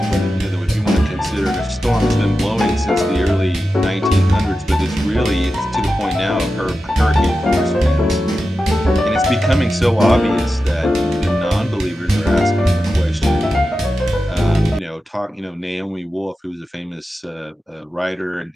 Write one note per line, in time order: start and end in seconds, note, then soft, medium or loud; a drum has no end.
0.00 0.11 A2 medium
0.00 0.13 G5 loud
0.00 snare soft
0.11 0.39 F#2 medium
0.11 0.28 G3 medium
0.11 0.28 B3 medium
0.11 0.28 C#4 medium
0.11 0.29 E4 medium
0.11 kick soft
0.11 hi-hat pedal medium
0.11 ride medium
0.40 0.67 G2 medium
0.40 kick soft
0.40 ride medium
0.68 0.85 A2 medium
0.68 hi-hat pedal medium
0.85 0.96 D2 medium
0.85 0.97 F#3 medium
0.85 0.96 A3 medium
0.85 0.97 C#4 medium
0.85 0.97 E4 medium
0.85 muted upright bass stroke soft
0.85 snare medium
0.96 1.25 D2 medium
0.96 kick medium
0.96 crash medium
1.19 1.44 A5 medium
1.24 1.54 C#2 medium
1.24 kick soft
1.24 hi-hat pedal soft
1.24 ride medium
1.35 snare soft
1.45 1.56 F#5 medium
1.45 snare soft
1.54 1.82 B1 medium
1.54 kick soft
1.54 ride medium
1.59 1.84 E5 medium
1.82 2.10 A1 medium
1.82 kick soft
1.82 hi-hat pedal medium
1.82 ride medium
1.87 2.03 F#5 medium
1.92 snare soft
2.00 2.38 A#3 medium
2.00 2.38 B3 medium
2.00 2.39 D4 medium
2.00 2.39 F#4 medium
2.00 snare soft
2.00 ride soft
2.10 2.39 G#1 medium
2.10 kick soft
2.10 ride medium
2.39 2.67 B1 medium
2.39 kick soft
2.39 hi-hat pedal medium
2.39 ride medium
2.57 2.68 A3 medium
2.57 2.68 B3 medium
2.57 2.69 F4 medium
2.57 2.69 G#4 medium
2.57 2.86 G#5 loud
2.57 snare medium
2.68 2.85 C#2 medium
2.68 kick soft
2.68 ride medium
2.88 3.25 A3 medium
2.88 3.25 B3 medium
2.88 3.25 F4 medium
2.88 3.25 A4 medium
2.88 2.98 F5 loud
2.88 muted upright bass stroke soft
2.97 3.14 F2 medium
2.97 3.25 D#5 medium
2.97 kick soft
2.97 hi-hat pedal medium
2.97 ride medium
3.15 muted upright bass stroke soft
3.15 kick soft
3.15 ride soft
3.26 3.54 F#2 medium
3.26 3.45 E5 medium
3.26 ride medium
3.54 3.82 G2 medium
3.54 kick soft
3.54 hi-hat pedal soft
3.54 ride medium
3.74 3.83 A3 medium
3.74 3.83 C#4 medium
3.74 3.83 E4 medium
3.74 3.83 F#4 medium
3.83 4.11 A2 medium
3.83 kick soft
3.83 ride medium
4.02 4.39 A3 medium
4.02 4.39 C#4 medium
4.02 4.39 E4 medium
4.02 4.39 F#4 medium
4.02 4.29 C#6 loud
4.11 4.39 F#2 medium
4.11 kick soft
4.11 snare soft
4.11 hi-hat pedal medium
4.11 ride medium
4.29 4.42 A5 medium
4.29 kick medium
4.29 ride soft
4.39 4.68 D2 medium
4.39 kick soft
4.39 ride medium
4.44 4.69 F#5 medium
4.68 4.96 D#2 medium
4.68 kick soft
4.68 hi-hat pedal soft
4.68 ride medium
4.72 4.82 A5 medium
4.78 snare soft
4.86 snare soft
4.86 ride soft
4.97 5.24 D2 medium
4.97 kick soft
4.97 snare soft
4.97 ride medium
5.15 5.52 A3 medium
5.15 5.53 C4 medium
5.15 5.52 D#4 medium
5.15 5.53 F#4 medium
5.15 kick medium
5.25 5.53 C2 medium
5.25 kick soft
5.25 hi-hat pedal medium
5.25 ride medium
5.44 ride medium
5.54 5.82 B1 medium
5.54 5.56 A#5 medium
5.54 5.73 B5 medium
5.54 kick soft
5.54 ride medium
5.74 5.84 A5 loud
5.83 5.99 G1 medium
5.83 kick soft
5.83 hi-hat pedal soft
5.83 ride medium
5.88 6.02 G5 medium
6.01 6.12 F#5 medium
6.01 muted upright bass stroke soft
6.01 ride soft
6.11 6.39 A1 medium
6.11 kick soft
6.11 ride medium
6.15 6.40 E5 medium
6.28 6.66 A3 medium
6.28 6.66 B3 medium
6.28 6.66 D4 medium
6.28 6.66 E4 medium
6.39 6.67 B1 medium
6.39 kick soft
6.39 hi-hat pedal medium
6.39 ride medium
6.68 6.85 E2 medium
6.68 kick soft
6.68 ride medium
6.86 6.98 A5 medium
6.86 muted upright bass stroke soft
6.96 7.24 D2 medium
6.96 7.15 F#5 medium
6.96 kick soft
6.96 snare soft
6.96 hi-hat pedal medium
6.96 ride medium
7.14 7.25 G3 medium
7.14 7.25 A#3 medium
7.14 7.26 C#4 medium
7.14 7.25 F4 medium
7.14 7.25 A5 loud
7.14 kick medium
7.14 ride soft
7.24 7.52 D#2 medium
7.24 kick soft
7.24 ride medium
7.28 7.44 G5 medium
7.43 7.80 G3 medium
7.43 7.80 A#3 medium
7.43 7.80 C#4 medium
7.43 7.80 F4 medium
7.43 7.55 F5 medium
7.52 7.80 F2 medium
7.52 kick soft
7.52 hi-hat pedal medium
7.52 ride medium
7.57 7.72 D#5 medium
7.75 7.83 C5 medium
7.81 8.09 D2 medium
7.81 kick soft
7.81 ride medium
7.86 8.27 C#5 medium
7.98 8.36 F#3 medium
7.98 8.36 A3 medium
7.98 8.36 C#4 medium
7.98 8.37 E4 medium
8.10 8.38 E2 medium
8.10 kick soft
8.10 hi-hat pedal soft
8.10 ride medium
8.27 snare medium
8.38 8.66 F#2 medium
8.38 kick soft
8.38 ride medium
8.59 8.68 G4 medium
8.66 8.83 D#2 medium
8.66 kick soft
8.66 snare soft
8.66 hi-hat pedal medium
8.66 ride medium
8.71 8.86 A4 medium
8.84 8.95 G3 medium
8.84 8.95 B3 medium
8.84 8.95 D4 medium
8.84 8.96 F#4 medium
8.84 8.96 C#5 medium
8.84 muted upright bass stroke soft
8.84 kick medium
8.95 9.12 E2 medium
8.95 9.14 D5 loud
8.95 kick soft
8.95 ride medium
9.14 9.25 F#5 loud
9.14 muted upright bass stroke soft
9.24 9.52 G2 medium
9.24 9.42 E5 loud
9.24 kick soft
9.24 hi-hat pedal medium
9.24 ride medium
9.41 9.69 D#5 loud
9.41 ride soft
9.52 9.80 F2 loud
9.52 kick soft
9.52 ride medium
9.70 ride soft
9.81 10.09 G2 medium
9.81 hi-hat pedal medium
9.99 10.36 A#2 medium
9.99 10.37 A3 medium
9.99 10.37 C4 medium
9.99 10.37 D4 medium
9.99 10.37 F4 medium
9.99 snare medium
10.09 10.37 A#1 medium
10.09 kick medium
10.09 crash medium
10.14 10.29 A#4 medium
10.29 10.65 A4 medium
10.38 10.66 C2 medium
10.38 kick soft
10.38 hi-hat pedal medium
10.38 ride medium
10.66 10.94 D2 medium
10.66 kick soft
10.66 ride medium
10.83 11.21 A3 medium
10.83 11.21 C4 medium
10.83 11.21 D4 medium
10.83 11.21 F4 medium
10.95 11.22 D#2 medium
10.95 kick soft
10.95 hi-hat pedal medium
10.95 ride medium
11.12 ride soft
11.22 11.39 F2 medium
11.22 kick soft
11.22 ride medium
11.27 11.42 D5 medium
11.42 11.79 C5 medium
11.42 muted upright bass stroke soft
11.51 11.79 G#2 medium
11.51 kick soft
11.51 hi-hat pedal medium
11.51 ride medium
11.80 12.08 A#2 medium
11.80 kick soft
11.80 ride medium
12.08 12.25 G#2 medium
12.08 kick soft
12.08 snare soft
12.08 hi-hat pedal medium
12.08 ride medium
12.26 12.63 G3 medium
12.26 12.64 A#3 medium
12.26 12.64 D4 medium
12.26 12.64 F4 medium
12.26 muted upright bass stroke soft
12.26 kick soft
12.26 ride soft
12.37 12.65 G2 medium
12.37 ride medium
12.41 12.56 F5 loud
12.58 12.93 D5 medium
12.65 12.93 F2 medium
12.65 kick soft
12.65 hi-hat pedal soft
12.65 ride medium
12.84 snare soft
12.84 ride soft
12.94 13.21 D#2 medium
12.94 kick soft
12.94 ride medium
13.22 13.34 D2 medium
13.22 13.51 G3 medium
13.22 13.51 A#3 medium
13.22 13.51 D4 medium
13.22 13.51 F4 medium
13.22 kick soft
13.22 hi-hat pedal medium
13.22 ride medium
13.26 13.42 G5 medium
13.32 13.40 A#1 medium
13.41 13.50 G1 medium
13.41 13.52 E5 medium
13.41 ride soft
13.51 13.68 C#2 medium
13.51 13.70 F5 loud
13.51 kick soft
13.51 ride soft
13.68 13.81 D#5 medium
13.68 muted upright bass stroke soft
13.79 14.06 B1 medium
13.79 kick soft
13.79 hi-hat pedal medium
13.79 ride medium
13.84 13.99 C#5 medium
13.97 14.09 C5 medium
13.97 ride soft
14.07 14.35 G1 medium
14.07 kick soft
14.07 ride medium
14.13 14.22 B4 medium
14.36 14.64 G#1 medium
14.36 14.66 G#3 medium
14.36 14.66 B3 soft
14.36 14.66 F4 soft
14.36 14.67 G4 medium
14.36 kick soft
14.36 hi-hat pedal medium
14.36 ride medium
14.55 ride medium
14.65 14.79 C2 medium
14.65 kick soft
14.65 ride soft
14.72 14.79 D#5 medium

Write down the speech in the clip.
you know if you want to consider it a storm it's been blowing since the early 1900s but it's really it's to the point now of her hurricane force winds and it's becoming so obvious that even non-believers are asking the question um, you know talk you know naomi wolf who's a famous uh, uh, writer and,